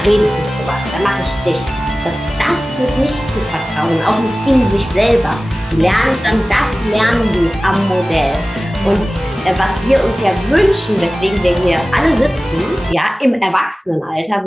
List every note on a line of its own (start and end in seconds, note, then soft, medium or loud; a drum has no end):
0.00 0.27 C5 medium
0.04 0.20 C2 loud
0.04 0.65 C3 loud
0.04 0.65 G3 loud
0.04 0.64 C4 loud
0.04 0.63 E4 loud
0.04 kick loud
0.04 crash medium
0.25 0.40 C2 loud
0.25 0.47 B4 medium
0.25 crash medium
0.44 0.61 C2 loud
0.44 0.67 C5 loud
0.44 crash medium
0.64 0.81 C2 loud
0.64 1.26 C3 medium
0.64 1.26 G3 medium
0.64 1.25 C4 loud
0.64 1.65 E4 medium
0.64 crash medium
0.69 0.86 F5 medium
0.85 1.01 C2 loud
0.85 snare loud
0.85 crash medium
0.89 1.44 E5 medium
1.05 1.22 C2 loud
1.05 crash medium
1.25 1.42 C2 loud
1.25 1.66 C3 medium
1.25 1.67 G3 medium
1.25 kick loud
1.25 crash medium
1.30 1.67 C4 loud
1.46 1.62 C2 medium
1.46 crash medium
1.67 1.83 D2 loud
1.67 2.27 D3 loud
1.67 2.29 A3 loud
1.67 2.27 D4 loud
1.67 2.26 F4 loud
1.67 1.89 A5 loud
1.67 kick loud
1.67 crash medium
1.87 2.03 D2 medium
1.87 2.29 E5 loud
1.87 kick medium
1.87 crash medium
2.07 2.39 D2 medium
2.07 crash medium
2.27 2.88 D3 medium
2.27 2.90 A3 medium
2.27 2.87 D4 loud
2.27 3.27 F4 medium
2.27 3.05 D5 medium
2.27 kick medium
2.27 crash medium
2.48 2.64 D2 loud
2.48 snare loud
2.48 crash medium
2.69 2.84 C3 medium
2.69 crash medium
2.88 3.04 C2 loud
2.88 3.28 D3 medium
2.88 3.30 A3 medium
2.88 3.29 D4 medium
2.88 kick medium
2.88 crash medium
3.09 3.24 G#1 medium
3.09 3.51 C5 medium
3.09 kick medium
3.09 crash medium
3.28 3.44 A1 loud
3.28 3.88 A2 loud
3.28 3.89 E3 medium
3.28 3.89 A3 loud
3.28 3.89 C4 loud
3.28 3.87 E4 medium
3.28 kick loud
3.28 crash medium
3.48 3.64 A1 medium
3.48 3.70 F5 medium
3.48 crash medium
3.69 3.84 A1 medium
3.69 3.84 E5 medium
3.69 crash medium
3.84 3.89 D5 medium
3.88 4.04 A1 medium
3.88 4.50 E3 medium
3.88 4.49 A3 loud
3.88 4.89 C4 medium
3.88 4.89 E4 medium
3.88 4.10 E5 medium
3.88 crash medium
3.93 4.48 A2 medium
4.08 4.24 A1 loud
4.08 4.67 A5 medium
4.08 snare loud
4.08 crash medium
4.30 4.45 A1 medium
4.30 crash medium
4.50 4.66 A1 loud
4.50 4.88 A2 medium
4.50 4.89 E3 medium
4.50 4.89 A3 medium
4.50 kick medium
4.50 snare medium
4.61 mid tom medium
4.71 4.86 A1 medium
4.71 kick medium
4.81 floor tom loud
4.89 5.09 A1 medium
4.89 5.09 A2 loud
4.89 5.10 E3 medium
4.89 5.10 A3 loud
4.89 kick loud
4.89 crash loud
5.11 5.29 A#1 medium
5.11 5.30 A#2 medium
5.11 5.30 F3 loud
5.11 5.31 A#3 loud
5.11 kick loud
5.30 5.50 A1 medium
5.30 5.47 A2 medium
5.30 5.47 E3 medium
5.30 snare loud
5.30 open hi-hat medium
5.51 5.70 A1 medium
5.51 5.70 A2 loud
5.51 5.71 E3 loud
5.51 5.71 A3 loud
5.51 kick loud
5.71 5.90 A1 medium
5.71 5.87 A2 medium
5.71 5.88 E3 medium
5.71 kick medium
5.71 open hi-hat medium
5.80 5.91 C5 medium
5.91 6.10 C2 medium
5.91 6.11 C3 medium
5.91 6.11 G3 medium
5.91 6.12 C4 loud
5.91 6.02 A4 medium
5.91 kick loud
6.03 6.15 B4 medium
6.11 6.30 D#2 loud
6.11 6.31 D#3 medium
6.11 6.31 A#3 medium
6.11 6.32 D#4 medium
6.11 6.23 C5 medium
6.11 snare loud
6.11 open hi-hat medium
6.25 6.30 E4 medium
6.31 6.50 A#1 medium
6.31 6.51 A#2 medium
6.31 6.52 F3 loud
6.31 6.52 A#3 loud
6.31 kick loud
6.52 6.71 C2 loud
6.52 6.72 C3 loud
6.52 6.72 G3 loud
6.52 6.72 C4 loud
6.52 6.63 C5 medium
6.52 kick loud
6.52 open hi-hat medium
6.63 6.72 B4 medium
6.72 6.91 A#1 loud
6.72 6.92 A#2 medium
6.72 6.92 F3 medium
6.72 6.93 A#3 loud
6.72 6.82 G4 medium
6.72 kick loud
6.82 6.92 A4 medium
6.92 7.11 A1 medium
6.92 7.09 A2 medium
6.92 7.09 E3 medium
6.92 7.02 C5 medium
6.92 snare loud
6.92 open hi-hat medium
7.02 7.11 C#5 medium
7.12 7.32 A1 medium
7.12 7.33 A2 loud
7.12 7.33 E3 loud
7.12 7.33 A3 loud
7.12 7.22 D5 medium
7.12 kick loud
7.23 7.32 E5 medium
7.33 7.52 A#1 medium
7.33 7.52 A#2 medium
7.33 7.53 F3 loud
7.33 7.53 A#3 medium
7.33 7.44 E5 medium
7.33 kick loud
7.33 open hi-hat soft
7.44 7.54 F5 medium
7.53 7.72 A1 medium
7.53 7.69 A2 medium
7.53 7.70 E3 medium
7.53 7.63 G5 medium
7.53 kick medium
7.63 7.73 A5 medium
7.72 8.11 A1 medium
7.72 8.12 A2 medium
7.72 8.12 E3 loud
7.72 8.12 A3 loud
7.72 7.82 C6 loud
7.72 snare loud
7.72 open hi-hat medium
7.83 7.93 B5 loud
7.93 8.02 A5 medium
8.03 8.12 G5 medium
8.12 8.33 A1 medium
8.12 8.33 A2 medium
8.12 8.33 E3 loud
8.12 8.33 A3 loud
8.12 8.22 A5 medium
8.12 kick loud
8.12 open hi-hat medium
8.22 8.33 G5 medium
8.33 8.53 A#1 loud
8.33 8.53 A#2 medium
8.33 8.54 F3 loud
8.33 8.54 A#3 loud
8.33 8.44 E5 medium
8.33 kick loud
8.44 8.54 F5 medium
8.54 8.74 A1 medium
8.54 8.70 A2 medium
8.54 8.71 E3 medium
8.54 8.64 E5 medium
8.54 snare loud
8.54 open hi-hat medium
8.64 8.74 F5 medium
8.74 8.94 A1 loud
8.74 8.95 A2 loud
8.74 8.95 E3 loud
8.74 8.95 A3 loud
8.74 8.84 D5 medium
8.74 kick loud
8.85 8.93 C#5 medium
8.94 9.14 A1 medium
8.94 9.12 A2 medium
8.94 9.12 E3 medium
8.94 9.01 C5 medium
8.94 kick medium
8.94 open hi-hat medium
9.02 9.08 D5 loud
9.09 9.16 C5 medium
9.16 9.34 C2 medium
9.16 9.35 C3 medium
9.16 9.36 G3 loud
9.16 9.36 C4 loud
9.16 9.25 B4 medium
9.16 kick loud
9.24 9.32 A4 medium
9.33 9.54 D#2 medium
9.33 9.56 D#3 medium
9.33 10.51 G4 medium
9.37 9.56 A#3 loud
9.37 9.56 D#4 loud
9.37 snare loud
9.37 open hi-hat medium
9.56 9.75 A#1 medium
9.56 9.75 A#2 medium
9.56 9.76 F3 loud
9.56 9.76 A#3 loud
9.56 kick loud
9.77 9.95 A#1 medium
9.77 9.96 A#2 medium
9.77 9.96 F3 loud
9.77 9.96 A#3 loud
9.77 kick loud
9.77 open hi-hat medium
9.96 10.15 C2 loud
9.96 10.16 C3 medium
9.96 10.16 G3 loud
9.96 10.16 C4 medium
9.96 kick loud
10.16 10.35 A1 medium
10.16 10.36 A2 medium
10.16 10.36 E3 loud
10.16 10.36 A3 loud
10.16 snare loud
10.16 open hi-hat medium
10.37 10.55 A#1 medium
10.37 10.56 A#2 loud
10.37 10.56 F3 loud
10.37 10.56 A#3 loud
10.37 kick loud
10.57 10.94 A1 medium
10.57 10.96 A2 medium
10.57 10.97 E3 loud
10.57 10.97 A3 loud
10.57 kick loud
10.57 open hi-hat medium
10.96 11.34 A#1 medium
10.96 11.38 A#2 medium
10.96 11.37 F3 medium
10.96 11.38 A#3 loud
10.96 snare loud
10.96 open hi-hat medium
11.06 11.14 A5 loud
11.14 11.25 G5 loud
11.25 11.36 F#5 medium
11.33 11.56 F1 loud
11.33 11.45 F5 medium
11.33 kick loud
11.33 open hi-hat medium
11.39 11.56 F2 loud
11.39 11.57 C3 loud
11.39 11.57 F3 loud
11.45 11.55 E5 medium
11.55 11.75 F1 loud
11.55 11.76 F2 medium
11.55 11.77 C3 medium
11.55 11.77 F3 loud
11.55 11.63 D5 loud
11.55 kick loud
11.64 11.75 C#5 medium
11.75 11.95 F1 medium
11.75 11.93 F2 medium
11.75 11.94 C3 medium
11.75 11.86 C5 medium
11.75 snare loud
11.75 open hi-hat medium
11.86 11.96 B4 medium
11.97 12.16 F1 medium
11.97 12.17 F2 medium
11.97 12.17 C3 loud
11.97 12.18 F3 loud
11.97 12.07 A4 medium
11.97 kick loud
12.07 12.17 G4 medium
12.16 12.36 F1 medium
12.16 12.34 F2 medium
12.16 12.34 C3 medium
12.16 12.25 F4 medium
12.16 kick loud
12.16 open hi-hat medium
12.25 12.36 G4 medium
12.36 12.56 G1 medium
12.36 12.58 G2 medium
12.36 12.57 D3 loud
12.36 12.58 G3 loud
12.36 12.45 A4 loud
12.36 kick loud
12.45 12.55 B4 medium
12.55 12.76 B1 medium
12.55 12.78 B2 medium
12.55 12.78 F#3 medium
12.55 12.84 C5 medium
12.55 snare loud
12.55 open hi-hat medium
12.59 12.78 B3 loud
12.77 12.93 F1 loud
12.77 12.93 F2 loud
12.77 12.93 C3 loud
12.77 12.93 F3 loud
12.77 kick loud
12.84 12.93 E5 medium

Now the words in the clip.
rede ich nicht drüber, da mache ich dicht das, das führt nicht zu Vertrauen, auch nicht in sich selber. Die lernen dann, das lernen die am Modell. Ja. Und äh, was wir uns ja wünschen, weswegen wir hier alle sitzen, ja, im Erwachsenenalter,